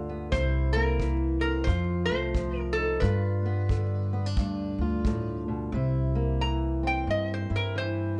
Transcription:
Already playing: upright bass D2, steel-string acoustic guitar G2 D3 F4
0.09 steel-string acoustic guitar B3
0.32 upright bass C2, steel-string acoustic guitar C3 E4, resonator guitar played with a steel bar C5, kick
0.73 steel-string acoustic guitar A#3, resonator guitar played with a steel bar A#4
1.00 steel-string acoustic guitar E3, kick
1.41 steel-string acoustic guitar C4, resonator guitar played with a steel bar A#4
1.64 upright bass F2, steel-string acoustic guitar F2, resonator guitar played with a steel bar C5, kick
1.68 steel-string acoustic guitar F4
2.06 upright bass C2, resonator guitar played with a steel bar C5
2.10 steel-string acoustic guitar A3
2.35 steel-string acoustic guitar F3, kick
2.60 resonator guitar played with a steel bar A#4
2.73 resonator guitar played with a steel bar A4
2.77 steel-string acoustic guitar D#4
3.00 steel-string acoustic guitar G2 F4, upright bass G2, resonator guitar played with a steel bar B4, kick
3.46 steel-string acoustic guitar B3
3.69 steel-string acoustic guitar D3, kick
4.13 steel-string acoustic guitar B3
4.26 steel-string acoustic guitar D4
4.37 upright bass D2, steel-string acoustic guitar G2, kick
4.78 upright bass D2, steel-string acoustic guitar F4
5.05 steel-string acoustic guitar A2, kick
5.48 steel-string acoustic guitar B2
5.72 upright bass C2, steel-string acoustic guitar C3 E4
6.15 steel-string acoustic guitar A#3
6.41 steel-string acoustic guitar E3, resonator guitar played with a steel bar A#5
6.83 steel-string acoustic guitar C4, resonator guitar played with a steel bar G5
7.07 upright bass G2, steel-string acoustic guitar G2, resonator guitar played with a steel bar D#5
7.34 resonator guitar played with a steel bar C5
7.50 upright bass G2, steel-string acoustic guitar E4
7.56 resonator guitar played with a steel bar A#4
7.75 steel-string acoustic guitar E3, resonator guitar played with a steel bar C5

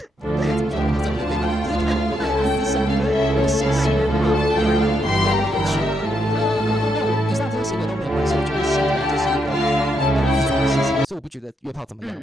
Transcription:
0.23 cello section D2, double bass section D2, viola section F3 D4, violin section A4
0.48 viola section A3 F4, violin section F5
0.72 cello section D2, double bass section D2, viola section F3 D4, violin section G4 E5
0.95 viola section A3 F4, violin section D5
1.20 cello section D2, double bass section D2, viola section F3 D4, violin section F4 A5
1.45 viola section A3 F4, violin section G5
1.69 double bass section D2, cello section D2, viola section F3 D4, violin section F5
1.94 viola section A3 F4
2.17 cello section C#2, double bass section C#2, viola section C#4 E4, violin section A4 A5
2.40 viola section A3 C#4, violin section G5
2.65 cello section C#2, double bass section C#2, viola section C#4 E4
2.88 viola section A3 C#4, violin section F5
3.12 cello section C#2, double bass section C#2, viola section C#4 E4, violin section E5
3.36 viola section A3 C#4, violin section C#5
3.60 cello section C#2, double bass section C#2, viola section C#4 E4, violin section F5
3.85 viola section A3 C#4, violin section E5
4.08 cello section D2, double bass section D2, viola section F3 F4
4.33 viola section A3 D4, violin section A5
4.56 cello section D2, double bass section D2, viola section F3 F4, violin section G5
4.81 viola section A3 D4, violin section F5
5.05 double bass section G1, cello section G2, viola section E3 E4, violin section G4 C6
5.29 viola section G3 G4, violin section A#5
5.53 double bass section G1, cello section G2, viola section E3 E4, violin section A#4 G5
5.79 viola section G3 G4, violin section E5
6.04 double bass section A1, cello section A2, viola section A3 F4, violin section A4 A5
6.30 viola section D4 A4
6.55 double bass section A1, cello section A2, viola section A3 F4
6.81 viola section D4 A4
7.04 double bass section A1, cello section A2, viola section E4 A4
7.30 viola section C#4 C#5
7.54 double bass section A1, cello section A2, viola section E4 A4
7.82 viola section C#4 C#5
8.04 double bass section D2, cello section D3, viola section F4 A4, violin section G4
8.29 viola section D4 F4, violin section F5
8.53 double bass section D2, cello section D3, viola section F4 A4, violin section E5
8.76 viola section D4 F4, violin section D5
9.01 double bass section D2, cello section D3, viola section F4 A4, violin section A5
9.26 viola section D4 F4, violin section G5
9.50 double bass section D2, cello section D3, violin section F4 F5, viola section F4 A4
9.78 viola section D4 F4
9.99 double bass section C#2, cello section C#3, viola section C#4 A4, violin section E4 A5
10.23 viola section E4 C#5, violin section G5
10.47 double bass section C#2, cello section C#3, viola section C#4 A4
10.72 viola section E4 C#5, violin section F5
10.95 double bass section C#2, cello section C#3, viola section C#4 A4, violin section E5

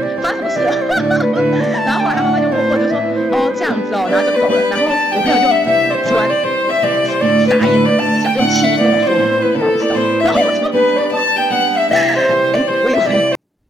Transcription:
0.02 steel-string acoustic guitar G3 C4 G4, flute D5
0.16 steel-string acoustic guitar E3 G3 C4 G4, flute C5
0.41 steel-string acoustic guitar G3 C4 G4, flute E5
0.56 steel-string acoustic guitar C3 E3 G3 C4 G4, flute D5
0.82 flute C5
0.95 steel-string acoustic guitar D2 A2 D3 A3 D4 F#4, flute E5
1.00 flute D5
1.20 steel-string acoustic guitar D3 A3 D4 F#4, flute B4
1.34 steel-string acoustic guitar D2 A2 D3 A3 D4 F#4, flute B4
1.59 steel-string acoustic guitar D3 A3 D4 F#4, flute D5
1.73 steel-string acoustic guitar D3 A3 D4 F#4, flute B5
1.78 flute A5
1.97 steel-string acoustic guitar D3 A3 D4 F#4, flute G5
2.12 steel-string acoustic guitar D2 A2 D3 A3 D4 F#4, flute F#5
2.38 flute D5
2.51 steel-string acoustic guitar A2 E3 B3 C4 E4, flute C5
2.76 steel-string acoustic guitar B3 C4 E4, flute D5
2.90 steel-string acoustic guitar A2 E3 B3 C4 E4, flute E5
3.15 steel-string acoustic guitar C4 E4, flute C5
3.19 steel-string acoustic guitar B3
3.29 steel-string acoustic guitar G3 B3 D4 G4, flute B4
3.50 flute C5
3.54 steel-string acoustic guitar B3 D4 G4, flute B4
3.66 steel-string acoustic guitar G3 B3 D4, flute A4 B4
3.70 steel-string acoustic guitar G4
4.05 steel-string acoustic guitar G3, fiddle E5
4.09 steel-string acoustic guitar B3 D4 G4, fiddle D5, flute D5
4.34 steel-string acoustic guitar B3 D4 G4, fiddle B4, flute B4
4.48 steel-string acoustic guitar G3 B3 D4 G4, fiddle B4, flute B4
4.73 steel-string acoustic guitar B3 D4 G4, fiddle D5, flute D5
4.87 steel-string acoustic guitar G3 B3 D4 G4, fiddle A5, flute A5
5.12 steel-string acoustic guitar B3 D4 G4, flute G5, fiddle G5
5.26 steel-string acoustic guitar G3 B3 D4 G4, fiddle F#5, flute F#5
5.51 fiddle E5, flute E5
5.66 steel-string acoustic guitar C3 E3 G3 C4 G4, fiddle E5, flute E5
5.90 steel-string acoustic guitar G3 C4 G4, fiddle C5, flute D5
5.94 flute C5
6.04 steel-string acoustic guitar C3 E3 G3 C4 G4, fiddle C5
6.29 steel-string acoustic guitar G3 C4 G4, fiddle D5, flute D5
6.43 steel-string acoustic guitar E3 G3 C4 G4, fiddle C5, flute C5
6.67 steel-string acoustic guitar G3 C4 G4, fiddle E5, flute E5
6.82 steel-string acoustic guitar C3 E3 G3 C4 G4, fiddle D5, flute D5
7.08 fiddle C5, flute C5
7.21 steel-string acoustic guitar D2 A2 D3 A3 D4 F#4, flute D5, fiddle D5
7.46 steel-string acoustic guitar D3 A3 D4 F#4, fiddle B4, flute B4
7.60 steel-string acoustic guitar D2 A2 D3 A3 D4 F#4, fiddle B4, flute B4
7.85 steel-string acoustic guitar D3 A3 D4 F#4, fiddle D5, flute D5
7.99 steel-string acoustic guitar D3 A3 D4 F#4, fiddle A5, flute A5
8.24 steel-string acoustic guitar D3 A3 D4 F#4, fiddle G5, flute G5
8.38 steel-string acoustic guitar D2 A2 D3 A3 D4 F#4, fiddle F#5, flute F#5
8.64 flute E5
8.77 steel-string acoustic guitar A2 E3 B3 C4 E4, fiddle D5, flute D5
9.02 steel-string acoustic guitar B3 C4 E4, fiddle C5, flute D5
9.07 flute C5
9.17 steel-string acoustic guitar A2 E3 B3 C4 E4
9.41 steel-string acoustic guitar B3 C4 E4, fiddle B4, flute B4
9.51 fiddle A4 B4
9.55 steel-string acoustic guitar E3 B3 C4 E4, flute B4
9.61 flute A4
9.80 steel-string acoustic guitar B3 C4 E4, fiddle D5, flute D5
9.94 steel-string acoustic guitar A2 E3 B3 C4 E4, fiddle C5, flute C5
10.20 fiddle E5, flute E5
10.33 steel-string acoustic guitar G3 B3 D4 G4, fiddle D5, flute D5
10.59 steel-string acoustic guitar B3 D4 G4
10.72 steel-string acoustic guitar G3 B3 D4 G4, fiddle B4, flute B4
10.97 steel-string acoustic guitar B3 D4 G4, flute D5, fiddle D5
11.11 steel-string acoustic guitar G3 B3 D4 G4, fiddle A5, flute A5
11.36 steel-string acoustic guitar B3 D4 G4, fiddle G5, flute G5
11.50 steel-string acoustic guitar G3 B3 D4 G4, fiddle F#5, flute F#5
11.76 fiddle E5, flute E5
11.90 steel-string acoustic guitar C3 E3 G3 C4 G4, fiddle E5, flute E5
12.15 steel-string acoustic guitar G3 C4 G4, fiddle C5, flute C5
12.28 steel-string acoustic guitar C3 E3 G3 C4 G4
12.53 steel-string acoustic guitar G3 C4 G4, fiddle D5, flute D5
12.67 steel-string acoustic guitar E3 G3 C4 G4, flute C5, fiddle C5
12.92 steel-string acoustic guitar G3 C4 G4, fiddle E5, flute E5
13.06 steel-string acoustic guitar C3 E3 G3 C4 G4, flute D5, fiddle D5
13.32 flute C5

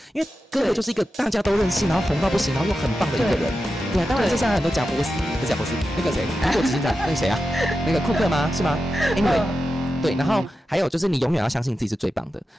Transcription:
0.21 closed hi-hat
0.52 closed hi-hat
0.83 closed hi-hat
1.14 closed hi-hat
1.45 picked electric bass F1, distorted electric guitar F2 C3 F3, kick, crash
1.61 picked electric bass C2, kick, crash
1.76 picked electric bass F1, distorted electric guitar F2 C3 F3, snare, crash
1.91 picked electric bass F1, distorted electric guitar F2 C3 F3, overdriven electric guitar F5, crash
2.07 picked electric bass C2, distorted electric guitar C3 G3 C4, overdriven electric guitar E5, kick, crash
2.23 picked electric bass C3, kick, crash
2.32 overdriven electric guitar C5
2.39 picked electric bass C2, distorted electric guitar C3 G3 C4, snare, crash
2.55 picked electric bass D#2, distorted electric guitar D#3 A#3 D#4, overdriven electric guitar A#4, crash
2.70 picked electric bass D#2, distorted electric guitar D#3 A#3 D#4, kick, crash
2.86 picked electric bass A#2, kick, crash
3.01 picked electric bass D#2, distorted electric guitar D#3 A#3 D#4, snare, crash
3.16 picked electric bass A1, distorted electric guitar D#3 A#3 D#4, crash
3.32 picked electric bass A#1, distorted electric guitar A#2 F3 A#3, kick, crash
3.48 picked electric bass A#2, kick, crash
3.63 picked electric bass A#1, distorted electric guitar A#2 F3 A#3, snare, crash
3.79 picked electric bass G2, distorted electric guitar A#2 F3 A#3, crash
3.95 picked electric bass F1, distorted electric guitar F2 C3 F3, kick, crash
4.11 picked electric bass C2, kick, crash
4.26 picked electric bass F1, distorted electric guitar F2 C3 F3, snare, crash
4.41 picked electric bass F1, distorted electric guitar F2 C3 F3, overdriven electric guitar F5, crash
4.57 picked electric bass C2, distorted electric guitar C3 G3 C4, overdriven electric guitar E5, kick, crash
4.72 picked electric bass C3, kick, crash
4.84 distorted electric guitar C3, overdriven electric guitar F5, crash
4.88 picked electric bass C2, distorted electric guitar G3 C4, snare
5.03 picked electric bass D#2, distorted electric guitar D#3 A#3 D#4, overdriven electric guitar G5, crash
5.19 picked electric bass D#2, distorted electric guitar D#3 A#3 D#4, kick, crash
5.35 picked electric bass A#2, kick, crash
5.51 picked electric bass D#2, distorted electric guitar D#3 A#3 D#4, snare, crash
5.66 picked electric bass D#2, distorted electric guitar D#3 A#3 D#4, crash
5.81 picked electric bass F1, distorted electric guitar F2 C3 F3, kick, snare
5.97 picked electric bass F2, snare
6.13 picked electric bass F1, distorted electric guitar F2 C3 F3, snare
6.28 picked electric bass D#2, distorted electric guitar F2 C3 F3, snare
6.43 picked electric bass F1, distorted electric guitar F2 C3 F3, overdriven electric guitar F5, kick, snare
6.90 picked electric bass F1, distorted electric guitar F2 C3 F3, overdriven electric guitar F5, kick, crash

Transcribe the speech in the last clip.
因为哥哥就是一个大家都认识，然后红到不行，然后又很棒的一个人。对啊，当然这上很多贾伯斯，不是贾伯斯，那个谁，苹果执行长，那个谁啊？那个库克吗？是吗？Anyway。对，然后还有就是，你永远要相信自己是最棒的，